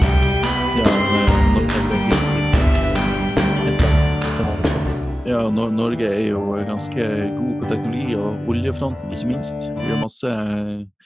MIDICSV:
0, 0, Header, 1, 8, 480
1, 0, Start_track
1, 0, Tempo, 421348
1, 18, Time_signature, 3, 2, 24, 8
1, 5778, Tempo, 426743
1, 11360, End_track
2, 0, Start_track
2, 0, Title_t, "Fiddle"
2, 0, Program_c, 0, 110
2, 23, Note_on_c, 0, 79, 109
2, 490, Note_on_c, 0, 83, 105
2, 507, Note_off_c, 0, 79, 0
2, 973, Note_off_c, 0, 83, 0
2, 984, Note_on_c, 0, 84, 114
2, 1454, Note_on_c, 0, 82, 117
2, 1471, Note_off_c, 0, 84, 0
2, 1933, Note_off_c, 0, 82, 0
2, 2166, Note_on_c, 0, 79, 91
2, 2409, Note_on_c, 0, 74, 92
2, 2426, Note_off_c, 0, 79, 0
2, 2877, Note_on_c, 0, 76, 109
2, 2894, Note_off_c, 0, 74, 0
2, 3365, Note_on_c, 0, 79, 91
2, 3382, Note_off_c, 0, 76, 0
2, 3840, Note_off_c, 0, 79, 0
2, 3847, Note_on_c, 0, 79, 89
2, 4069, Note_on_c, 0, 74, 91
2, 4086, Note_off_c, 0, 79, 0
2, 5283, Note_off_c, 0, 74, 0
2, 11071, Note_on_c, 0, 74, 65
2, 11360, Note_off_c, 0, 74, 0
2, 11360, End_track
3, 0, Start_track
3, 0, Title_t, "Upright piano"
3, 0, Program_c, 1, 0
3, 0, Control_c, 1, 64, 127
3, 33, Note_on_c, 1, 67, 55
3, 34, Note_on_c, 1, 36, 63
3, 35, Control_c, 1, 64, 0
3, 35, Note_on_c, 1, 64, 57
3, 36, Note_on_c, 1, 55, 67
3, 36, Note_on_c, 1, 76, 68
3, 38, Note_on_c, 1, 48, 68
3, 255, Control_c, 1, 64, 127
3, 1417, Note_off_c, 1, 36, 0
3, 1419, Note_off_c, 1, 48, 0
3, 1433, Note_off_c, 1, 67, 0
3, 1435, Note_off_c, 1, 55, 0
3, 1435, Note_off_c, 1, 64, 0
3, 1435, Note_off_c, 1, 76, 0
3, 1468, Control_c, 1, 64, 0
3, 1473, Note_on_c, 1, 31, 64
3, 1473, Note_on_c, 1, 58, 54
3, 1473, Note_on_c, 1, 62, 64
3, 1475, Note_on_c, 1, 70, 59
3, 1476, Note_on_c, 1, 43, 66
3, 1477, Note_on_c, 1, 74, 67
3, 1479, Note_on_c, 1, 55, 70
3, 1644, Control_c, 1, 64, 127
3, 2855, Note_off_c, 1, 31, 0
3, 2856, Note_off_c, 1, 43, 0
3, 2872, Note_off_c, 1, 58, 0
3, 2872, Note_off_c, 1, 62, 0
3, 2873, Note_off_c, 1, 70, 0
3, 2874, Note_off_c, 1, 74, 0
3, 2875, Note_off_c, 1, 55, 0
3, 2900, Note_on_c, 1, 71, 60
3, 2902, Note_on_c, 1, 62, 62
3, 2904, Note_on_c, 1, 59, 55
3, 2905, Control_c, 1, 64, 0
3, 2905, Note_on_c, 1, 31, 59
3, 2905, Note_on_c, 1, 43, 67
3, 2905, Note_on_c, 1, 55, 63
3, 2905, Note_on_c, 1, 74, 75
3, 3124, Control_c, 1, 64, 127
3, 4071, Note_off_c, 1, 71, 0
3, 4072, Note_off_c, 1, 62, 0
3, 4073, Note_off_c, 1, 55, 0
3, 4073, Note_off_c, 1, 59, 0
3, 4073, Note_off_c, 1, 74, 0
3, 4102, Note_on_c, 1, 76, 53
3, 4103, Note_on_c, 1, 62, 43
3, 4104, Note_on_c, 1, 59, 41
3, 4104, Note_on_c, 1, 71, 47
3, 4105, Note_on_c, 1, 55, 49
3, 4292, Note_off_c, 1, 31, 0
3, 4292, Note_off_c, 1, 43, 0
3, 4325, Note_off_c, 1, 62, 0
3, 4336, Note_off_c, 1, 76, 0
3, 4337, Note_off_c, 1, 59, 0
3, 4337, Note_off_c, 1, 71, 0
3, 4338, Note_off_c, 1, 55, 0
3, 4339, Note_on_c, 1, 54, 67
3, 4342, Note_on_c, 1, 50, 59
3, 4342, Note_on_c, 1, 62, 61
3, 4342, Note_on_c, 1, 74, 79
3, 4343, Note_on_c, 1, 38, 67
3, 4344, Control_c, 1, 64, 0
3, 4344, Note_on_c, 1, 57, 59
3, 4345, Note_on_c, 1, 69, 61
3, 4572, Control_c, 1, 64, 127
3, 5065, Note_on_c, 1, 78, 70
3, 5283, Note_off_c, 1, 78, 0
3, 5292, Note_on_c, 1, 76, 73
3, 5512, Note_off_c, 1, 54, 0
3, 5514, Note_off_c, 1, 74, 0
3, 5516, Note_off_c, 1, 69, 0
3, 5517, Note_off_c, 1, 57, 0
3, 5517, Note_off_c, 1, 62, 0
3, 5517, Note_off_c, 1, 76, 0
3, 5529, Note_on_c, 1, 54, 53
3, 5531, Note_on_c, 1, 74, 66
3, 5533, Note_on_c, 1, 69, 52
3, 5534, Note_on_c, 1, 62, 54
3, 5535, Note_on_c, 1, 57, 54
3, 5737, Note_off_c, 1, 38, 0
3, 5737, Note_off_c, 1, 50, 0
3, 5758, Note_off_c, 1, 74, 0
3, 5774, Note_off_c, 1, 54, 0
3, 5775, Note_off_c, 1, 69, 0
3, 5776, Note_off_c, 1, 57, 0
3, 5776, Note_off_c, 1, 62, 0
3, 5790, Control_c, 1, 64, 0
3, 11360, End_track
4, 0, Start_track
4, 0, Title_t, "Steel-string acoustic guitar"
4, 0, Program_c, 2, 25
4, 16, Note_on_c, 2, 48, 68
4, 26, Note_on_c, 2, 52, 82
4, 32, Note_on_c, 2, 55, 72
4, 39, Note_on_c, 2, 64, 89
4, 48, Note_on_c, 2, 67, 88
4, 473, Note_off_c, 2, 52, 0
4, 487, Note_on_c, 2, 52, 57
4, 496, Note_off_c, 2, 48, 0
4, 502, Note_off_c, 2, 55, 0
4, 506, Note_on_c, 2, 55, 66
4, 507, Note_off_c, 2, 64, 0
4, 520, Note_on_c, 2, 64, 68
4, 526, Note_off_c, 2, 67, 0
4, 530, Note_on_c, 2, 67, 68
4, 721, Note_off_c, 2, 67, 0
4, 731, Note_off_c, 2, 52, 0
4, 734, Note_on_c, 2, 67, 49
4, 741, Note_off_c, 2, 55, 0
4, 742, Note_off_c, 2, 64, 0
4, 756, Note_on_c, 2, 64, 45
4, 773, Note_on_c, 2, 55, 43
4, 966, Note_off_c, 2, 55, 0
4, 967, Note_on_c, 2, 52, 62
4, 975, Note_off_c, 2, 67, 0
4, 980, Note_off_c, 2, 64, 0
4, 980, Note_on_c, 2, 55, 55
4, 994, Note_on_c, 2, 64, 66
4, 1007, Note_on_c, 2, 67, 60
4, 1200, Note_off_c, 2, 67, 0
4, 1211, Note_off_c, 2, 52, 0
4, 1214, Note_on_c, 2, 67, 54
4, 1217, Note_off_c, 2, 55, 0
4, 1220, Note_off_c, 2, 64, 0
4, 1233, Note_on_c, 2, 64, 49
4, 1254, Note_on_c, 2, 55, 38
4, 1454, Note_off_c, 2, 67, 0
4, 1457, Note_off_c, 2, 55, 0
4, 1461, Note_on_c, 2, 43, 80
4, 1464, Note_off_c, 2, 64, 0
4, 1468, Note_on_c, 2, 50, 74
4, 1470, Note_on_c, 2, 55, 89
4, 1478, Note_on_c, 2, 58, 80
4, 1484, Note_on_c, 2, 62, 85
4, 1487, Note_on_c, 2, 67, 90
4, 1926, Note_off_c, 2, 55, 0
4, 1930, Note_on_c, 2, 55, 52
4, 1933, Note_off_c, 2, 58, 0
4, 1937, Note_off_c, 2, 43, 0
4, 1940, Note_off_c, 2, 50, 0
4, 1947, Note_on_c, 2, 58, 63
4, 1959, Note_off_c, 2, 62, 0
4, 1963, Note_on_c, 2, 62, 62
4, 1969, Note_off_c, 2, 67, 0
4, 1973, Note_on_c, 2, 67, 62
4, 2153, Note_off_c, 2, 67, 0
4, 2166, Note_on_c, 2, 67, 45
4, 2171, Note_off_c, 2, 55, 0
4, 2172, Note_off_c, 2, 62, 0
4, 2180, Note_off_c, 2, 58, 0
4, 2185, Note_on_c, 2, 62, 45
4, 2200, Note_on_c, 2, 58, 46
4, 2209, Note_on_c, 2, 55, 38
4, 2383, Note_off_c, 2, 55, 0
4, 2397, Note_on_c, 2, 55, 65
4, 2401, Note_off_c, 2, 58, 0
4, 2409, Note_off_c, 2, 67, 0
4, 2414, Note_on_c, 2, 58, 60
4, 2415, Note_off_c, 2, 62, 0
4, 2428, Note_on_c, 2, 62, 62
4, 2440, Note_on_c, 2, 67, 68
4, 2879, Note_on_c, 2, 43, 73
4, 2881, Note_off_c, 2, 55, 0
4, 2884, Note_on_c, 2, 50, 81
4, 2892, Note_off_c, 2, 58, 0
4, 2894, Note_off_c, 2, 67, 0
4, 2895, Note_on_c, 2, 55, 79
4, 2899, Note_off_c, 2, 62, 0
4, 2899, Note_on_c, 2, 59, 86
4, 2903, Note_on_c, 2, 62, 78
4, 2907, Note_on_c, 2, 67, 90
4, 3334, Note_off_c, 2, 55, 0
4, 3348, Note_on_c, 2, 55, 62
4, 3357, Note_off_c, 2, 59, 0
4, 3365, Note_off_c, 2, 43, 0
4, 3367, Note_off_c, 2, 50, 0
4, 3370, Note_on_c, 2, 59, 66
4, 3379, Note_off_c, 2, 67, 0
4, 3380, Note_off_c, 2, 62, 0
4, 3384, Note_on_c, 2, 62, 58
4, 3390, Note_on_c, 2, 67, 67
4, 3580, Note_off_c, 2, 67, 0
4, 3594, Note_on_c, 2, 67, 51
4, 3596, Note_off_c, 2, 62, 0
4, 3599, Note_off_c, 2, 55, 0
4, 3609, Note_on_c, 2, 62, 50
4, 3610, Note_off_c, 2, 59, 0
4, 3625, Note_on_c, 2, 59, 45
4, 3633, Note_on_c, 2, 55, 45
4, 3817, Note_off_c, 2, 55, 0
4, 3831, Note_on_c, 2, 55, 61
4, 3840, Note_off_c, 2, 59, 0
4, 3842, Note_off_c, 2, 67, 0
4, 3846, Note_off_c, 2, 62, 0
4, 3853, Note_on_c, 2, 59, 58
4, 3860, Note_on_c, 2, 62, 57
4, 3871, Note_on_c, 2, 67, 68
4, 4071, Note_off_c, 2, 67, 0
4, 4081, Note_off_c, 2, 55, 0
4, 4084, Note_on_c, 2, 67, 57
4, 4090, Note_off_c, 2, 62, 0
4, 4092, Note_off_c, 2, 59, 0
4, 4104, Note_on_c, 2, 62, 51
4, 4112, Note_on_c, 2, 59, 47
4, 4123, Note_on_c, 2, 55, 43
4, 4327, Note_off_c, 2, 67, 0
4, 4332, Note_off_c, 2, 55, 0
4, 4332, Note_on_c, 2, 50, 73
4, 4336, Note_on_c, 2, 54, 77
4, 4337, Note_off_c, 2, 62, 0
4, 4340, Note_off_c, 2, 59, 0
4, 4344, Note_on_c, 2, 57, 86
4, 4355, Note_on_c, 2, 62, 82
4, 4357, Note_on_c, 2, 66, 82
4, 4795, Note_off_c, 2, 54, 0
4, 4808, Note_off_c, 2, 57, 0
4, 4808, Note_on_c, 2, 54, 62
4, 4812, Note_off_c, 2, 50, 0
4, 4820, Note_off_c, 2, 62, 0
4, 4822, Note_on_c, 2, 57, 66
4, 4825, Note_off_c, 2, 66, 0
4, 4834, Note_on_c, 2, 62, 59
4, 4851, Note_on_c, 2, 66, 67
4, 5273, Note_off_c, 2, 54, 0
4, 5286, Note_on_c, 2, 54, 60
4, 5289, Note_off_c, 2, 57, 0
4, 5297, Note_off_c, 2, 62, 0
4, 5303, Note_on_c, 2, 57, 67
4, 5311, Note_on_c, 2, 62, 63
4, 5313, Note_off_c, 2, 66, 0
4, 5329, Note_on_c, 2, 66, 68
4, 5526, Note_off_c, 2, 66, 0
4, 5531, Note_off_c, 2, 54, 0
4, 5539, Note_off_c, 2, 57, 0
4, 5540, Note_on_c, 2, 66, 58
4, 5543, Note_off_c, 2, 62, 0
4, 5556, Note_on_c, 2, 62, 52
4, 5575, Note_on_c, 2, 57, 43
4, 5779, Note_off_c, 2, 66, 0
4, 5787, Note_off_c, 2, 62, 0
4, 5796, Note_off_c, 2, 57, 0
4, 11360, End_track
5, 0, Start_track
5, 0, Title_t, "Steel-string acoustic guitar"
5, 0, Program_c, 3, 25
5, 5767, Note_on_c, 3, 48, 46
5, 5775, Note_on_c, 3, 64, 37
5, 6016, Note_on_c, 3, 55, 36
5, 6239, Note_off_c, 3, 64, 0
5, 6244, Note_on_c, 3, 52, 39
5, 6250, Note_off_c, 3, 48, 0
5, 6252, Note_on_c, 3, 64, 39
5, 6720, Note_off_c, 3, 52, 0
5, 6732, Note_on_c, 3, 52, 38
5, 6736, Note_on_c, 3, 67, 37
5, 7183, Note_off_c, 3, 64, 0
5, 7184, Note_off_c, 3, 52, 0
5, 7210, Note_on_c, 3, 43, 49
5, 7218, Note_on_c, 3, 62, 39
5, 7465, Note_off_c, 3, 55, 0
5, 7470, Note_on_c, 3, 58, 36
5, 7678, Note_on_c, 3, 50, 41
5, 7679, Note_off_c, 3, 62, 0
5, 7683, Note_on_c, 3, 62, 43
5, 8160, Note_off_c, 3, 50, 0
5, 8173, Note_on_c, 3, 50, 44
5, 8180, Note_off_c, 3, 67, 0
5, 8184, Note_on_c, 3, 67, 42
5, 8625, Note_off_c, 3, 43, 0
5, 8630, Note_off_c, 3, 50, 0
5, 8631, Note_off_c, 3, 67, 0
5, 8634, Note_off_c, 3, 58, 0
5, 8637, Note_on_c, 3, 43, 47
5, 8643, Note_on_c, 3, 50, 44
5, 8655, Note_off_c, 3, 62, 0
5, 8656, Note_on_c, 3, 59, 44
5, 8659, Note_on_c, 3, 62, 42
5, 8664, Note_on_c, 3, 67, 47
5, 8872, Note_off_c, 3, 59, 0
5, 8886, Note_on_c, 3, 59, 39
5, 9106, Note_off_c, 3, 50, 0
5, 9119, Note_on_c, 3, 50, 43
5, 9124, Note_off_c, 3, 62, 0
5, 9128, Note_on_c, 3, 62, 39
5, 9603, Note_off_c, 3, 43, 0
5, 9608, Note_on_c, 3, 42, 41
5, 9849, Note_off_c, 3, 42, 0
5, 9854, Note_on_c, 3, 40, 43
5, 10064, Note_off_c, 3, 59, 0
5, 10065, Note_off_c, 3, 62, 0
5, 10073, Note_off_c, 3, 67, 0
5, 10079, Note_off_c, 3, 40, 0
5, 10083, Note_on_c, 3, 38, 53
5, 10091, Note_on_c, 3, 62, 43
5, 10324, Note_on_c, 3, 57, 42
5, 10553, Note_off_c, 3, 50, 0
5, 10555, Note_off_c, 3, 62, 0
5, 10565, Note_on_c, 3, 50, 46
5, 10572, Note_on_c, 3, 62, 46
5, 11036, Note_off_c, 3, 50, 0
5, 11049, Note_on_c, 3, 50, 41
5, 11061, Note_on_c, 3, 64, 42
5, 11360, Note_off_c, 3, 38, 0
5, 11360, Note_off_c, 3, 50, 0
5, 11360, Note_off_c, 3, 57, 0
5, 11360, Note_off_c, 3, 62, 0
5, 11360, Note_off_c, 3, 64, 0
5, 11360, End_track
6, 0, Start_track
6, 0, Title_t, "Cello"
6, 0, Program_c, 4, 42
6, 17, Note_on_c, 4, 55, 84
6, 496, Note_on_c, 4, 59, 86
6, 513, Note_off_c, 4, 55, 0
6, 960, Note_off_c, 4, 59, 0
6, 966, Note_on_c, 4, 60, 89
6, 1470, Note_on_c, 4, 58, 89
6, 1487, Note_off_c, 4, 60, 0
6, 1941, Note_off_c, 4, 58, 0
6, 2184, Note_on_c, 4, 55, 91
6, 2429, Note_on_c, 4, 50, 81
6, 2446, Note_off_c, 4, 55, 0
6, 2891, Note_on_c, 4, 52, 82
6, 2908, Note_off_c, 4, 50, 0
6, 3356, Note_on_c, 4, 55, 78
6, 3374, Note_off_c, 4, 52, 0
6, 3832, Note_off_c, 4, 55, 0
6, 3839, Note_on_c, 4, 55, 82
6, 4081, Note_on_c, 4, 50, 71
6, 4098, Note_off_c, 4, 55, 0
6, 5289, Note_off_c, 4, 50, 0
6, 11057, Note_on_c, 4, 50, 53
6, 11360, Note_off_c, 4, 50, 0
6, 11360, End_track
7, 0, Start_track
7, 0, Title_t, "Fingered electric bass"
7, 0, Program_c, 5, 33
7, 17, Note_on_c, 5, 36, 109
7, 851, Note_off_c, 5, 36, 0
7, 969, Note_on_c, 5, 43, 94
7, 1389, Note_off_c, 5, 43, 0
7, 1451, Note_on_c, 5, 31, 117
7, 2286, Note_off_c, 5, 31, 0
7, 2412, Note_on_c, 5, 38, 100
7, 2829, Note_off_c, 5, 38, 0
7, 2887, Note_on_c, 5, 31, 110
7, 3723, Note_off_c, 5, 31, 0
7, 3838, Note_on_c, 5, 38, 99
7, 4261, Note_off_c, 5, 38, 0
7, 4329, Note_on_c, 5, 38, 116
7, 4958, Note_off_c, 5, 38, 0
7, 5043, Note_on_c, 5, 40, 85
7, 5264, Note_off_c, 5, 40, 0
7, 5281, Note_on_c, 5, 38, 78
7, 5504, Note_off_c, 5, 38, 0
7, 5531, Note_on_c, 5, 36, 79
7, 5750, Note_off_c, 5, 36, 0
7, 11360, End_track
8, 0, Start_track
8, 0, Title_t, "Drums"
8, 19, Note_on_c, 9, 36, 116
8, 20, Note_on_c, 9, 51, 64
8, 31, Note_on_c, 9, 39, 82
8, 133, Note_off_c, 9, 36, 0
8, 134, Note_off_c, 9, 51, 0
8, 145, Note_off_c, 9, 39, 0
8, 256, Note_on_c, 9, 51, 63
8, 370, Note_off_c, 9, 51, 0
8, 502, Note_on_c, 9, 39, 100
8, 505, Note_on_c, 9, 51, 64
8, 616, Note_off_c, 9, 39, 0
8, 619, Note_off_c, 9, 51, 0
8, 974, Note_on_c, 9, 39, 110
8, 981, Note_on_c, 9, 38, 91
8, 981, Note_on_c, 9, 51, 55
8, 1088, Note_off_c, 9, 39, 0
8, 1095, Note_off_c, 9, 38, 0
8, 1095, Note_off_c, 9, 51, 0
8, 1456, Note_on_c, 9, 36, 116
8, 1458, Note_on_c, 9, 51, 59
8, 1460, Note_on_c, 9, 39, 98
8, 1570, Note_off_c, 9, 36, 0
8, 1572, Note_off_c, 9, 51, 0
8, 1574, Note_off_c, 9, 39, 0
8, 1933, Note_on_c, 9, 51, 73
8, 1936, Note_on_c, 9, 39, 107
8, 2047, Note_off_c, 9, 51, 0
8, 2050, Note_off_c, 9, 39, 0
8, 2409, Note_on_c, 9, 38, 82
8, 2409, Note_on_c, 9, 51, 66
8, 2410, Note_on_c, 9, 39, 114
8, 2523, Note_off_c, 9, 38, 0
8, 2523, Note_off_c, 9, 39, 0
8, 2523, Note_off_c, 9, 51, 0
8, 2885, Note_on_c, 9, 51, 66
8, 2889, Note_on_c, 9, 36, 114
8, 2898, Note_on_c, 9, 39, 103
8, 2999, Note_off_c, 9, 51, 0
8, 3003, Note_off_c, 9, 36, 0
8, 3012, Note_off_c, 9, 39, 0
8, 3131, Note_on_c, 9, 51, 72
8, 3245, Note_off_c, 9, 51, 0
8, 3365, Note_on_c, 9, 51, 72
8, 3375, Note_on_c, 9, 39, 98
8, 3479, Note_off_c, 9, 51, 0
8, 3489, Note_off_c, 9, 39, 0
8, 3837, Note_on_c, 9, 38, 90
8, 3837, Note_on_c, 9, 51, 61
8, 3848, Note_on_c, 9, 39, 104
8, 3951, Note_off_c, 9, 38, 0
8, 3951, Note_off_c, 9, 51, 0
8, 3962, Note_off_c, 9, 39, 0
8, 4325, Note_on_c, 9, 36, 118
8, 4326, Note_on_c, 9, 51, 59
8, 4329, Note_on_c, 9, 39, 90
8, 4439, Note_off_c, 9, 36, 0
8, 4440, Note_off_c, 9, 51, 0
8, 4443, Note_off_c, 9, 39, 0
8, 4448, Note_on_c, 9, 39, 30
8, 4562, Note_off_c, 9, 39, 0
8, 4801, Note_on_c, 9, 51, 64
8, 4813, Note_on_c, 9, 39, 92
8, 4915, Note_off_c, 9, 51, 0
8, 4927, Note_off_c, 9, 39, 0
8, 5291, Note_on_c, 9, 38, 82
8, 5291, Note_on_c, 9, 51, 56
8, 5296, Note_on_c, 9, 39, 86
8, 5405, Note_off_c, 9, 38, 0
8, 5405, Note_off_c, 9, 51, 0
8, 5410, Note_off_c, 9, 39, 0
8, 5542, Note_on_c, 9, 39, 30
8, 5656, Note_off_c, 9, 39, 0
8, 11360, End_track
0, 0, End_of_file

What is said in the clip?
Ja, det, Nor- eller viktig for eh, et land å ta vare på. ja, Nor Norge er jo ganske god på teknologi, og oljefronten ikke minst. Vi har masse,